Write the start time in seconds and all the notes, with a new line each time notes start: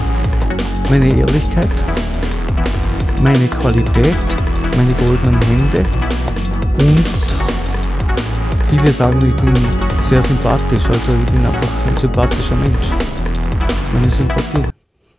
Already playing: A1 F#3 C#4 G#4
0.07 closed hi-hat
0.24 kick, closed hi-hat
0.33 cross-stick, closed hi-hat
0.42 F#1, closed hi-hat
0.50 F#3 C#4 F#4
0.59 snare, closed hi-hat
0.67 closed hi-hat
0.76 closed hi-hat
0.85 cross-stick, snare
0.93 closed hi-hat
1.02 cross-stick, closed hi-hat
1.11 kick, closed hi-hat
1.28 snare, closed hi-hat
1.36 kick, cross-stick
1.45 closed hi-hat
1.62 E1 E3 B3 F#4, kick, closed hi-hat
1.71 cross-stick, closed hi-hat
1.80 closed hi-hat
1.88 E3 B3 E4
1.97 snare, closed hi-hat
2.05 closed hi-hat
2.14 E1, closed hi-hat
2.23 cross-stick, snare
2.31 cross-stick, closed hi-hat
2.40 closed hi-hat
2.49 kick, closed hi-hat
2.57 E3 B3 E4
2.66 F#1, snare, closed hi-hat
2.74 kick, cross-stick
2.83 closed hi-hat
3.00 kick, closed hi-hat
3.09 cross-stick, closed hi-hat
3.18 closed hi-hat
3.26 E3 B3 E4
3.35 snare, closed hi-hat
3.43 closed hi-hat
3.52 B1, closed hi-hat
3.61 cross-stick, snare
3.69 closed hi-hat
3.78 cross-stick, closed hi-hat
3.86 kick, closed hi-hat
3.95 E3 B3 E4
4.04 E1, snare, closed hi-hat
4.12 E3 B3 E4, kick, cross-stick
4.21 closed hi-hat
4.29 E3 B3 E4
4.38 E1, kick, closed hi-hat
4.47 cross-stick, closed hi-hat
4.55 closed hi-hat
4.64 E3 B3 E4
4.73 snare, closed hi-hat
4.81 closed hi-hat
4.90 E1, closed hi-hat
4.99 cross-stick, snare
5.07 cross-stick, closed hi-hat
5.16 closed hi-hat
5.24 kick, closed hi-hat
5.33 E3 B3 E4
5.42 F#1, snare, closed hi-hat
5.50 kick, cross-stick
5.59 closed hi-hat
5.76 kick, closed hi-hat
5.85 cross-stick, closed hi-hat
5.93 B1, closed hi-hat
6.02 E3 B3 E4
6.11 snare, closed hi-hat
6.19 closed hi-hat
6.28 F#1, closed hi-hat
6.36 cross-stick, snare
6.45 closed hi-hat
6.54 closed hi-hat
6.62 kick, closed hi-hat
6.80 F#1, snare, closed hi-hat
6.88 kick, snare
6.97 snare, closed hi-hat
7.05 snare
7.14 F#1 F#3 C#4 G#4, kick, closed hi-hat, crash
7.23 cross-stick, closed hi-hat
7.31 kick, closed hi-hat
7.40 F#3 C#4 F#4
7.48 snare, closed hi-hat
7.57 closed hi-hat
7.66 F#1, closed hi-hat
7.74 cross-stick
7.83 closed hi-hat
7.92 closed hi-hat
8.00 kick, closed hi-hat
8.09 F#3 C#4 F#4
8.17 A1, snare, closed hi-hat
8.26 cross-stick
8.35 closed hi-hat
8.52 kick, closed hi-hat
8.61 cross-stick, closed hi-hat
8.69 kick, closed hi-hat
8.78 F#3 C#4 F#4
8.86 snare, closed hi-hat
8.95 closed hi-hat
9.04 C#2, closed hi-hat
9.12 cross-stick
9.21 closed hi-hat
9.30 closed hi-hat
9.38 kick, closed hi-hat
9.47 F#3 C#4 F#4
9.55 F#1, snare, closed hi-hat
9.64 F#3 C#4 F#4, kick, cross-stick
9.73 closed hi-hat
9.81 F#3 C#4 F#4
9.90 F#1, kick, closed hi-hat
9.99 cross-stick, closed hi-hat
10.07 kick, closed hi-hat
10.16 F#3 C#4 F#4
10.24 snare, closed hi-hat
10.33 closed hi-hat
10.42 F#1, closed hi-hat
10.50 cross-stick
10.59 closed hi-hat
10.67 closed hi-hat
10.76 kick, closed hi-hat
10.85 F#3 C#4 F#4
10.93 A1, snare, closed hi-hat
11.02 cross-stick
11.11 closed hi-hat
11.28 kick, closed hi-hat
11.36 cross-stick, closed hi-hat
11.45 A1, kick, closed hi-hat
11.54 F#3 C#4 F#4
11.62 snare, closed hi-hat
11.71 closed hi-hat
11.80 closed hi-hat
11.88 cross-stick
11.97 F#1, closed hi-hat
12.05 closed hi-hat
12.14 kick, closed hi-hat
12.23 F#3 C#4 F#4
12.31 E1, snare, closed hi-hat
12.40 kick, cross-stick
12.48 closed hi-hat
12.66 E1 E3 B3 F#4, kick, closed hi-hat
12.74 cross-stick, closed hi-hat
12.83 kick, closed hi-hat
12.92 E3 B3 E4
13.00 snare, closed hi-hat
13.09 closed hi-hat
13.17 E1, closed hi-hat
13.26 cross-stick
13.35 closed hi-hat
13.43 closed hi-hat
13.52 kick, closed hi-hat
13.61 E3 B3 E4
13.69 F#1, snare, closed hi-hat
13.78 cross-stick
13.86 closed hi-hat
14.04 kick, closed hi-hat
14.12 cross-stick, closed hi-hat
14.21 kick, closed hi-hat
14.30 E3 B3 E4
14.38 snare, closed hi-hat
14.47 closed hi-hat
14.55 B1, closed hi-hat
14.64 cross-stick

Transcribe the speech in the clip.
Meine Ehrlichkeit, meine Qualität, meine goldenen Hände und viele sagen, ich bin sehr sympathisch, also ich bin einfach ein sympathischer Mensch. Meine Sympathie.